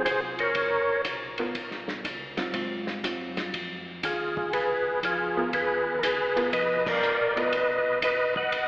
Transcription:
0.05 tonewheel organ C2 G#4 C5, kick, hi-hat pedal, ride
0.39 tonewheel organ A#4 C#5, ride
0.55 tonewheel organ C#2, kick, ride
1.05 tonewheel organ B1, kick, hi-hat pedal, ride
1.38 hollow-body jazz guitar B3 F4 A#4, ride
1.55 tonewheel organ A#1, kick, ride
1.71 snare
1.88 snare
2.04 tonewheel organ C#2, kick, hi-hat pedal, ride
2.37 hollow-body jazz guitar F#3 C4 F4, snare, ride
2.53 tonewheel organ G#2, hollow-body jazz guitar F#3 C4 F4, kick, ride
2.87 snare
3.04 tonewheel organ F#2, hollow-body jazz guitar F#3 C4 F4, kick, hi-hat pedal, ride
3.37 snare, ride
3.54 tonewheel organ F2, kick, ride
4.03 tonewheel organ D#2 F4 G#4, kick, hi-hat pedal, ride
4.37 kick
4.53 tonewheel organ C#2 G#4 B4, kick, ride
5.03 tonewheel organ F2 F4 G#4, kick, hi-hat pedal, ride
5.37 hollow-body jazz guitar B3 F4 A#4
5.53 tonewheel organ D#2 G#4 B4, kick, ride
5.99 tonewheel organ C#2 A#4, kick
6.03 tonewheel organ G#4 B4, hi-hat pedal, ride
6.36 hollow-body jazz guitar B3 F4 A#4, ride
6.53 tonewheel organ F2 B4 D#5, kick, ride
6.86 tonewheel organ A#4 D5, kick, crash
7.02 tonewheel organ A#1, hi-hat pedal
7.36 hollow-body jazz guitar B3 F4 A#4, tonewheel organ B4 D#5, ride
7.53 tonewheel organ B1, kick, ride
8.02 tonewheel organ F#1 B4 D#5, kick, hi-hat pedal, ride
8.36 tonewheel organ D#5 F#5, kick
8.52 tonewheel organ G#1, kick, ride

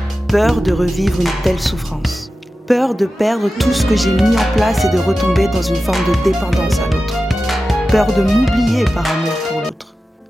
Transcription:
Already playing: 808-style bass C#2
0.10 closed hi-hat
0.29 808-style bass C#2, kick, closed hi-hat
0.44 felt piano D#3 D#4
0.49 808-style bass D#1, felt piano F4, kick, closed hi-hat
0.54 felt piano F#4
0.68 808-style bass D#1, kick
0.88 closed hi-hat
1.07 808-style bass F#1, kick, closed hi-hat
1.14 closed hi-hat
1.20 closed hi-hat
1.27 clap, closed hi-hat
1.46 808-style bass D#1, kick, closed hi-hat
1.66 808-style bass D#1, kick, closed hi-hat
1.85 closed hi-hat
2.05 kick, crash, riser
3.55 felt piano A#3 A#4
3.60 808-style bass A#1, violin section C#5 C#6, kick, crash, impact
3.66 felt piano C#4
3.80 808-style bass A#1, soft synth lead C5, violin section D#5 D#6, kick
3.99 violin section F5 F6, closed hi-hat
4.09 808-style bass C#2
4.19 808-style bass A#1, soft synth lead C#5, violin section F#5 F#6, kick, closed hi-hat
4.26 closed hi-hat
4.32 closed hi-hat
4.38 soft synth lead C5, clap, closed hi-hat
4.58 808-style bass A#1, violin section G#4 G#5, kick, closed hi-hat
4.77 808-style bass F2, soft synth lead D#5, violin section F#5 F#6, kick, closed hi-hat
4.97 soft synth lead C#5, violin section F5 F6, closed hi-hat
5.16 808-style bass A#1, violin section C#5 C#6, closed hi-hat
5.36 808-style bass A#1, violin section F5 F6, kick
5.55 808-style bass A#1, closed hi-hat
5.65 violin section C#5 C#6
5.75 closed hi-hat
5.84 violin section D#5 D#6
5.94 violin section C#5 C#6, clap, closed hi-hat
6.14 808-style bass A#1, kick, closed hi-hat
6.33 violin section F5 F6, closed hi-hat
6.50 808-style bass A#1, felt piano A#3 A#4 C5, violin section D#5 D#6, kick, closed hi-hat
6.55 felt piano C#5
6.67 felt piano G#3 G#4
6.72 808-style bass G#1, felt piano A#4, violin section C#5 C#6, kick, closed hi-hat
6.77 felt piano D#5
6.92 808-style bass G#1, soft synth lead A#4, violin section D#5 D#6, kick
7.11 violin section F5 F6, closed hi-hat
7.31 808-style bass C2, soft synth lead C5, violin section F#5 F#6, kick, closed hi-hat
7.37 closed hi-hat
7.44 closed hi-hat
7.50 soft synth lead A#4, clap, closed hi-hat
7.70 808-style bass G#1, violin section G#4 G#5, kick, closed hi-hat
7.89 808-style bass G#1, soft synth lead C#5, violin section F#5 F#6, kick, closed hi-hat
8.08 soft synth lead C5, violin section F5 F6, closed hi-hat
8.28 808-style bass G#1, violin section D#5 D#6, closed hi-hat
8.47 808-style bass G#1, violin section F5 F6, kick
8.67 808-style bass G#2, closed hi-hat
8.77 violin section D#5 D#6
8.87 808-style bass G#1, kick, closed hi-hat
8.96 violin section F5 F6
9.06 violin section D#5 D#6, clap, closed hi-hat
9.26 soft synth lead A#4, closed hi-hat
9.30 closed hi-hat
9.35 closed hi-hat
9.40 closed hi-hat
9.45 violin section F5 F6, closed hi-hat
9.65 violin section D#5 D#6, open hi-hat

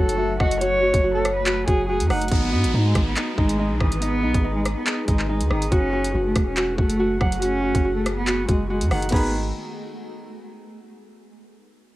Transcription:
Already playing: 808-style bass F#1, ambient pad F#3 A3 F#4, harp D#4 F#4, cello A4, soft synth lead C#5
0.09 closed hi-hat
0.18 harp F#4, soft synth lead E5
0.40 808-style bass F#1, cello F#4, soft synth lead D#5, harp F#5, kick, cross-stick
0.51 closed hi-hat
0.61 harp F#4, soft synth lead C#5, cello C#5, closed hi-hat
0.83 harp F#4
0.94 808-style bass F#1, kick, closed hi-hat
1.04 harp F#4
1.15 cello A4
1.25 cross-stick, closed hi-hat
1.36 cello B4
1.46 harp F#4, clap, closed hi-hat
1.68 808-style bass F#1, harp F#4, cello G#4, kick, closed hi-hat
1.89 harp F#4, cello G#4
2.00 808-style bass F#2, closed hi-hat
2.10 808-style bass F#1, cello D#4, harp F#5, cross-stick, open hi-hat
2.21 closed hi-hat
2.28 ambient pad D#4 G#4 B4, harp D#4, kick, closed hi-hat, downlifter
2.32 808-style bass G#1, cello B3, closed hi-hat
2.35 closed hi-hat
2.53 808-style bass G#2, harp D#4
2.64 808-style bass G#1, closed hi-hat
2.74 808-style bass G#2, harp D#4
2.86 cello G#3
2.95 808-style bass G#1, kick, cross-stick, closed hi-hat
3.06 cello B3
3.16 harp D#4, clap, closed hi-hat
3.38 808-style bass G#1, cello G#3, harp D#4, kick
3.49 closed hi-hat
3.59 harp D#4
3.70 808-style bass B1
3.80 808-style bass G#1, cello E3, harp D#6, kick, cross-stick
3.92 closed hi-hat
4.02 cello B3, harp D#4, closed hi-hat
4.23 808-style bass B1, harp D#4
4.34 808-style bass G#1, kick, closed hi-hat
4.44 harp D#4
4.55 cello G#3
4.65 cross-stick, closed hi-hat
4.77 cello B3
4.87 harp D#4, clap, closed hi-hat
5.08 808-style bass G#1, cello G#3, harp D#4, kick, closed hi-hat
5.19 clap
5.29 cello G#3, harp D#4
5.41 808-style bass D#2, closed hi-hat
5.50 808-style bass G#1, cello D#3, harp D#6, cross-stick
5.62 closed hi-hat
5.72 808-style bass F#1, ambient pad A3 F#4, cello C#4, harp F#4, kick, closed hi-hat
5.93 harp F#4
6.04 closed hi-hat
6.14 808-style bass F#1, harp F#4
6.26 cello A3
6.36 808-style bass E1, kick, cross-stick, closed hi-hat
6.47 cello C#4
6.57 harp F#4, clap, closed hi-hat
6.78 808-style bass F#1, cello A3, harp F#4, kick
6.90 closed hi-hat
7.00 harp F#4
7.21 808-style bass F#1, cello F#3, harp F#5, kick, cross-stick
7.32 closed hi-hat
7.42 cello C#4, harp F#4, closed hi-hat
7.63 harp F#4
7.75 808-style bass F#1, kick, closed hi-hat
7.85 harp F#4
7.96 cello A3
8.06 cross-stick, closed hi-hat
8.17 cello B3
8.27 harp F#4, clap, closed hi-hat
8.48 808-style bass F#1, cello G#3, harp F#4, kick, closed hi-hat
8.69 cello G#3, harp F#4
8.81 808-style bass F#2, closed hi-hat
8.91 808-style bass F#1, cello D#3, harp F#5, cross-stick, open hi-hat
9.02 closed hi-hat
9.09 808-style bass G#1, cello D#3, harp B3 D#4 G#4, kick, closed hi-hat, crash
9.14 harp B4, closed hi-hat

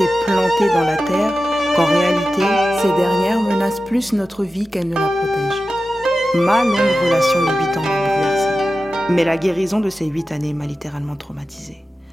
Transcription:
Already playing: xiao A#4, pipa C5, erhu A#5
0.28 pipa A#4, xiao A#4, erhu A#5
0.63 erhu G5
0.99 pipa D4, xiao D4, erhu D5
1.05 pipa D4
1.14 pipa D4
1.21 pipa D4
1.29 pipa D4
1.36 pipa D4
1.44 pipa D4
1.52 pipa D4
1.60 pipa D4
1.66 pipa D4
1.74 pipa D4
1.81 pipa D4
1.87 pipa D4
1.94 pipa D4
2.04 pipa D4
2.10 pipa D4
2.17 pipa D4
2.26 pipa D4
2.40 guzheng G3, pipa G4, xiao A#4
2.44 xiao G4, erhu G5
2.78 xiao A#4, pipa A#4, erhu A#5
3.45 xiao C5
3.50 pipa A#4, xiao A#4
4.96 pipa G4, xiao G4, erhu G5
5.50 pipa G4
5.68 xiao A#4, pipa A#4, erhu A#5
6.04 xiao C5, pipa C5, erhu C6
6.11 xiao D5
6.19 xiao C5
6.40 erhu D6
6.75 guzheng C3, xiao C5, pipa C5, erhu C6
7.11 erhu D6
7.47 xiao G4, pipa G4, erhu G5
7.79 erhu A#5
7.84 guzheng G3, xiao G4, pipa G4, erhu G5
8.23 guzheng D4
8.59 guzheng G4
8.93 pipa A#4, guzheng A#4

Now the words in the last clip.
et plantées dans la terre qu'en réalité, ces dernières menacent plus notre vie qu'elles ne la protègent. Ma longue relation de 8 ans m'a bouleversée. Mais la guérison de ces 8 années m'a littéralement traumatisée.